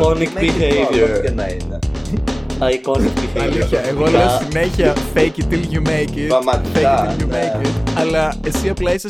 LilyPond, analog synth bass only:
\new Staff \with { instrumentName = "Analog synth bass" } { \clef bass \time 4/4 \key d \minor \tempo 4 = 134 f,,16 r8 a,,4 r16 d,,4. e,,8 | d,,2 r8 f,,4.~ | f,,16 r8 a,,4 r16 d,,4.~ d,,16 r16 | d,,2 r8 f,,4.~ |
f,,16 r8 a,,4 r16 d,,4 d,8 e,,8 | }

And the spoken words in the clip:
iconic You make it work, behavior. Ό,τι και να είναι. Iconic behavior. Αλήθεια, εγώ πραγματικά. λέω συνέχεια fake it till you make it. Πραγματικά, fake it till you ναι. make it. Αλλά εσύ απλά είσαι